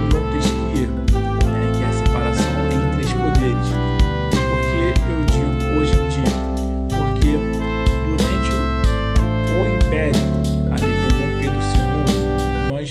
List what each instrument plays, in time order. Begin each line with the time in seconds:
Already playing: fingered electric bass A1, tine electric piano A2 A3 C4 E4 A4, horn section G4
0.11 fingered electric bass C2, horn section C4 E4 A4, kick, closed hi-hat
0.41 tine electric piano A3 C4 E4 G4, closed hi-hat
0.45 snare
0.76 closed hi-hat
1.08 fingered electric bass G#1, kick, closed hi-hat
1.13 horn section G4
1.38 fingered electric bass A1, tine electric piano A2 A3 C4 F4 G4, kick, closed hi-hat
1.44 horn section C4 F4 A4
1.49 tine electric piano A4
1.74 closed hi-hat
2.06 fingered electric bass C2, kick, closed hi-hat
2.35 fingered electric bass D2, tine electric piano D3 F#3 C4 D4 D#4, closed hi-hat
2.40 snare
2.71 closed hi-hat
3.03 fingered electric bass A#1, horn section F#4, closed hi-hat
3.32 fingered electric bass B1, tine electric piano B2 G3 A#3 D4 G4, kick, closed hi-hat
3.38 horn section B3 D4 G4, tine electric piano B3
3.66 horn section G4, closed hi-hat
3.70 horn section D4 B4
3.99 fingered electric bass D2, kick, closed hi-hat
4.30 fingered electric bass C2, tine electric piano A#2 A#3 C4 D4 G4, snare, closed hi-hat
4.34 horn section E4 G4 C5
4.39 tine electric piano E4
4.63 closed hi-hat
4.96 fingered electric bass B1, kick, closed hi-hat
5.00 horn section A#4
5.27 fingered electric bass C2, tine electric piano C3 A3 C4 F4 A4, kick, closed hi-hat
5.32 horn section C4 F4 A4
5.60 closed hi-hat
5.92 fingered electric bass D2, kick, closed hi-hat
6.24 fingered electric bass C2, tine electric piano C3 G3 C4 G4 E5, snare, closed hi-hat
6.57 closed hi-hat
6.90 fingered electric bass G#1, horn section G4, closed hi-hat
7.21 fingered electric bass A1, tine electric piano A2 A3 B3 E4 A4, horn section A4, kick, closed hi-hat
7.25 horn section C4 E4, tine electric piano C4
7.53 horn section C5, closed hi-hat
7.58 horn section E4 A4
7.86 fingered electric bass C2, kick, closed hi-hat, tambourine
8.18 tine electric piano A3 C4 E4 C5, horn section E5, snare, closed hi-hat, tambourine
8.23 horn section A4 C5
8.51 closed hi-hat, tambourine
8.84 fingered electric bass G#1, horn section D5, kick, closed hi-hat, tambourine
9.15 fingered electric bass A1, tine electric piano A2 A3 D4 E4 A4, horn section F4 A4 C5, kick, closed hi-hat
9.23 tine electric piano F4
9.47 closed hi-hat
9.81 fingered electric bass C2, kick, closed hi-hat, tambourine
10.11 fingered electric bass D2, tine electric piano D3 F#3 A3 C4 E5, closed hi-hat, tambourine
10.15 snare
10.44 closed hi-hat, tambourine
10.77 fingered electric bass F#1, horn section D4, closed hi-hat, tambourine
10.82 horn section A4
11.09 tine electric piano G2 G3 B3 D4 G4, kick, closed hi-hat
11.42 horn section B3 D4 G4, closed hi-hat
11.74 fingered electric bass B1, kick, closed hi-hat, tambourine
12.06 tine electric piano G3 B3 D4 G4, snare, closed hi-hat, tambourine
12.10 horn section B3 D4 G4
12.38 closed hi-hat, tambourine